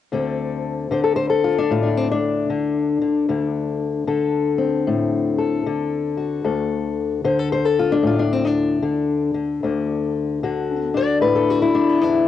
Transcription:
0.12 D2 D3 C4 A4
0.91 D3 C5
1.04 A4
1.16 C5
1.30 A4
1.44 F4
1.58 D4
1.71 A2 F4
1.83 D4
1.97 C4
2.12 D4
2.50 D3
3.01 D3
3.29 D2 D3
4.08 D3 A4
4.58 C4
4.87 A2
5.38 A4
5.66 D3
6.17 F#4
6.44 D2 A4
7.24 D3 C5
7.39 A4
7.52 C5
7.65 A4
7.79 F4
7.92 D4
8.03 A2
8.07 F4
8.19 D4
8.33 C4
8.45 D4
8.83 D3
9.34 D3
9.63 D2 D3
10.43 D3 F#4
10.94 D4 D5
11.21 A2 B4
11.36 A4
11.50 F#4
11.62 E4
11.75 D4
11.89 B3
12.01 E2 D4

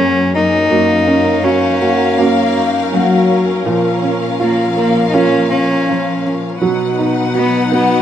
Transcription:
Already playing: F#2 F#3 A#3 C#4 G#4 A#4
0.35 A#3 D#4
0.70 F#2 A#3 C#4 F#4 F5
1.06 C#4
1.43 C#4 D#4 F#4
1.81 A#3 F#4
2.18 A#3 C#4 F#4
2.56 D#4
2.92 F#3 A#3 C#4
3.30 C#4
3.64 A#2 F3 F4 F5
4.02 C#4
4.40 A#3 F4
4.77 A#3 A#4
5.09 D#4
5.13 A#3 C#4 F4
5.50 C#4 F4
5.87 F3 C#4
6.26 C#4
6.61 B2 F#3 D#4 F#4 B4 F#5
6.99 B3 D#4
7.35 B3 D#4 F#4
7.72 B3 F#4

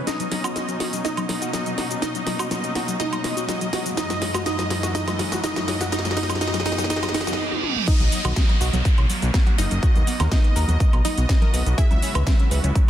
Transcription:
Already playing: C#4, riser
0.07 B2 F#3 A#3 D#4 D#5, snare, closed hi-hat, shaker
0.20 F#3, closed hi-hat, shaker
0.32 F#3, snare, open hi-hat
0.44 F#4, closed hi-hat, high woodblock, shaker
0.56 F#3, snare, closed hi-hat, shaker
0.69 F#3, closed hi-hat, shaker
0.80 F#4, snare, open hi-hat
0.93 F#3, closed hi-hat, shaker
1.05 D#4 D#5, snare, closed hi-hat, shaker
1.17 F#3, closed hi-hat, high woodblock, shaker
1.29 F#3, snare, open hi-hat
1.42 F#4, closed hi-hat, shaker
1.53 F#3, snare, closed hi-hat, shaker
1.66 F#3, closed hi-hat, shaker
1.78 F#4, snare, open hi-hat
1.91 F#3, closed hi-hat, shaker
2.02 D#4 D#5, snare, closed hi-hat, shaker
2.15 F#3, closed hi-hat, shaker
2.27 F#3, snare, open hi-hat
2.39 F#4, closed hi-hat, high woodblock, shaker
2.51 F#3, snare, closed hi-hat, shaker
2.64 F#3, closed hi-hat, shaker
2.75 F#4, snare, open hi-hat
2.88 F#3, closed hi-hat, shaker
2.99 D#4 D#5, snare, closed hi-hat, shaker
3.12 F#3, closed hi-hat, high woodblock, shaker
3.24 F#3, snare, open hi-hat
3.37 F#4, closed hi-hat, shaker
3.49 F#3, snare, closed hi-hat, shaker
3.61 F#3, closed hi-hat, shaker
3.73 F#4, snare, open hi-hat
3.86 F#3, closed hi-hat, shaker
3.97 F#2 E3 G#3 D#4 D#5, snare, closed hi-hat, shaker
4.10 F#3, snare, closed hi-hat, shaker
4.22 F#3, snare, open hi-hat
4.34 F#4, snare, closed hi-hat, high woodblock, shaker
4.46 D#4 D#5, snare, closed hi-hat, shaker
4.59 F#3, snare, closed hi-hat, shaker
4.70 F#3, snare, open hi-hat
4.83 F#4, snare, closed hi-hat, shaker
4.95 D#4 D#5, snare, closed hi-hat, shaker
5.07 F#3, snare, closed hi-hat, high woodblock, shaker
5.19 F#3, snare, open hi-hat
5.32 F#4, snare, closed hi-hat, shaker
5.44 D#4 D#5, snare, closed hi-hat, shaker
5.56 F#3, snare, closed hi-hat, shaker
5.68 F#3, snare, open hi-hat
5.81 F#4, snare, closed hi-hat, shaker
5.92 D#4 D#5, snare, closed hi-hat, shaker
5.99 snare
6.05 F#3, snare, closed hi-hat, shaker
6.11 snare
6.16 D#4 D#5, snare, open hi-hat
6.23 snare
6.30 F#3, snare, closed hi-hat, high woodblock, shaker
6.35 snare
6.41 D#4 D#5, snare, closed hi-hat, shaker
6.48 snare
6.54 F#3, snare, closed hi-hat, shaker
6.60 snare
6.65 D#4 D#5, snare, open hi-hat
6.72 snare
6.78 F#3, snare, closed hi-hat, shaker
6.84 snare
6.90 D#4 D#5, snare, closed hi-hat, reverse cymbal, shaker
6.96 snare
7.03 F#3, snare, closed hi-hat, high woodblock, shaker
7.09 snare
7.14 D#4 D#5, snare, open hi-hat
7.21 snare
7.27 F#3, snare, closed hi-hat, shaker
7.33 snare
7.52 high tom
7.63 mid tom
7.76 mid tom
7.88 A#3 B3 D#4 F#4 D#5, kick, closed hi-hat, crash, downlifter, shaker
8.00 B1 F#3, closed hi-hat, high conga, shaker
8.12 F#3, open hi-hat, high woodblock, shaker
8.25 B1 F#4, closed hi-hat, low conga, high woodblock, shaker
8.36 F#3, kick, snare, closed hi-hat, high conga, shaker
8.49 F#3, closed hi-hat, high woodblock
8.61 B1 F#4, open hi-hat, shaker
8.73 B1 F#3, closed hi-hat, high conga, shaker
8.85 F#3, kick, closed hi-hat, shaker
8.98 B1 F#3, closed hi-hat, high woodblock
9.10 open hi-hat, high conga, shaker
9.22 B1 F#3, closed hi-hat, shaker
9.34 F#3, kick, snare, closed hi-hat, high woodblock, shaker
9.47 F#4, closed hi-hat, high conga
9.58 F#1 F#3 D#4 D#5, open hi-hat, shaker
9.71 F#1 F#3, closed hi-hat, shaker
9.83 F#4, kick, closed hi-hat, high woodblock, shaker
9.96 D#2 B3, closed hi-hat, high conga, shaker
10.07 B3, open hi-hat, shaker
10.20 D#2 A#4, snare, closed hi-hat, low conga, high woodblock, shaker
10.31 B3 D#4 D#5, kick, snare, closed hi-hat, high conga, shaker
10.44 B3, closed hi-hat
10.56 D#2 A#4, open hi-hat, shaker
10.68 D#2 B3, closed hi-hat, high conga, high woodblock, shaker
10.80 B3, kick, closed hi-hat, shaker
10.93 B1 B3, closed hi-hat, high woodblock
11.05 D#4 D#5, open hi-hat, high conga, high woodblock, shaker
11.18 B1 B3, closed hi-hat, shaker
11.29 B3, kick, snare, closed hi-hat, shaker
11.42 A#4, closed hi-hat, high conga
11.53 B1 B3, open hi-hat, high woodblock, shaker
11.66 B1 B3, closed hi-hat, shaker
11.78 C#3 E3 G#3 E4 G#4 E5, kick, closed hi-hat, shaker
11.90 C#2 C#4, closed hi-hat, high conga, high woodblock, shaker
12.02 C#4, open hi-hat, shaker
12.15 C#2 B4, closed hi-hat, low conga, high woodblock, shaker
12.27 C#4, kick, snare, closed hi-hat, high conga, shaker
12.39 C#4, closed hi-hat, high woodblock
12.51 C#2 B4, open hi-hat, shaker
12.64 C#2 C#4, closed hi-hat, high conga, shaker
12.75 C#4, kick, closed hi-hat, high woodblock, shaker

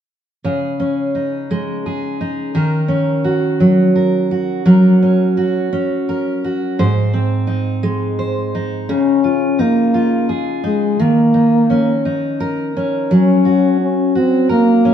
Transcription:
0.44 C#3 G#4
0.80 C#4
1.15 D#4
1.51 G#3
1.86 G#4
2.21 D#4
2.55 D#3 A#4
2.88 C#4
3.24 F#4
3.60 F#3
3.95 A#4
4.31 F#4
4.66 F#3 A#4
5.03 C#4
5.37 F#4
5.73 C#4
6.09 A#4
6.44 F#4
6.79 G#2 C5
7.13 C4
7.47 D#4
7.83 G#3
8.19 C5
8.55 D#4
8.89 C#3 C#4
9.24 F4
9.59 A#3 D#4
9.94 F4
10.29 G#4
10.64 G#3 D#4
10.99 D#3 A#3
11.34 D#4
11.70 C#4
12.05 D#4
12.40 A#4
12.77 C#4
13.11 F#3 C#4
13.45 F#4
13.81 C#4
14.15 C4 F#4
14.49 A#3 A#4
14.85 C#4

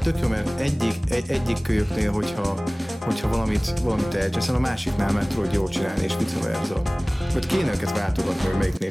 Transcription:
0.02 F1, kick, closed hi-hat, shaker
0.15 F3, shaker
0.24 kick, closed hi-hat, shaker
0.37 snare, shaker
0.46 F3, snare, closed hi-hat, shaker
0.58 D#4, snare, shaker
0.68 F2, closed hi-hat, shaker
0.81 F3 G#3 C4 F4 G#4, shaker
0.90 closed hi-hat, shaker
1.03 kick, shaker
1.12 A#3, closed hi-hat, shaker
1.25 shaker
1.34 F1 G#3, snare, closed hi-hat, shaker
1.47 F3 G#3 C4 F4 G#4, shaker
1.56 closed hi-hat, shaker
1.69 F3, kick, shaker
1.78 kick, open hi-hat, shaker
1.91 F3, snare, shaker
2.00 kick, closed hi-hat, shaker
2.13 shaker
2.23 F3, snare, closed hi-hat, shaker
2.35 D#4, snare, shaker
2.44 F2, snare, closed hi-hat, shaker
2.57 F3 G#3 C4 F4 G#4, shaker
2.67 snare, closed hi-hat, shaker
2.79 snare, closed hi-hat, shaker
2.89 A#3, snare, closed hi-hat, shaker
3.01 G#3 C4 F4 G#4, shaker
3.10 G#3, snare, closed hi-hat, shaker
3.23 F3 G#3 C4 F4 G#4, kick, shaker
3.33 F1, closed hi-hat, shaker
3.45 F3, snare, shaker
3.55 F1, kick, closed hi-hat, shaker
3.67 F3, shaker
3.77 kick, closed hi-hat, shaker
3.90 snare, shaker
3.98 F3, snare, closed hi-hat, shaker
4.11 D#4, snare, shaker
4.21 F2, closed hi-hat, shaker
4.34 F3 G#3 C4 F4 G#4, shaker
4.43 closed hi-hat, shaker
4.55 kick, shaker
4.65 A#3, closed hi-hat, shaker
4.78 shaker
4.87 F1 G#3, snare, closed hi-hat, shaker
5.00 F3 G#3 C4 F4 G#4, shaker
5.09 snare, closed hi-hat, shaker
5.21 F3, snare, closed hi-hat, shaker
5.30 snare, closed hi-hat, shaker
5.43 F3, snare, shaker
5.53 kick, closed hi-hat, shaker
5.66 shaker
5.75 F3, snare, closed hi-hat, shaker
5.88 D#4, snare, shaker
5.97 F2, snare, closed hi-hat, shaker
6.09 F3 G#3 C4 F4 G#4, snare, shaker
6.19 snare, closed hi-hat, shaker
6.25 snare, closed hi-hat
6.32 snare, closed hi-hat, shaker
6.36 snare, closed hi-hat
6.41 A#3, snare, shaker
6.54 G#3 C4 F4 G#4, snare, closed hi-hat, shaker
6.64 G#3, snare, closed hi-hat, shaker
6.76 F3, kick, shaker
6.86 F1 G#3 C4 F4 G#4, kick, closed hi-hat, shaker
6.98 F3, snare, shaker
7.07 F1, kick, closed hi-hat, crash, shaker
7.20 F3, shaker
7.30 kick, closed hi-hat, shaker
7.42 snare, shaker
7.51 F3, snare, clap, closed hi-hat, shaker
7.64 D#4, snare, shaker
7.73 F2, closed hi-hat, shaker
7.87 F3 G#3 C4 F4 G#4, shaker
7.95 closed hi-hat, shaker
8.08 kick, shaker
8.18 A#3, snare, closed hi-hat, shaker
8.24 snare, closed hi-hat
8.30 snare, closed hi-hat, shaker
8.35 snare, closed hi-hat
8.40 F1 G#3, snare, clap, closed hi-hat, shaker
8.53 F3 G#3 C4 F4 G#4, shaker
8.62 kick, closed hi-hat, shaker

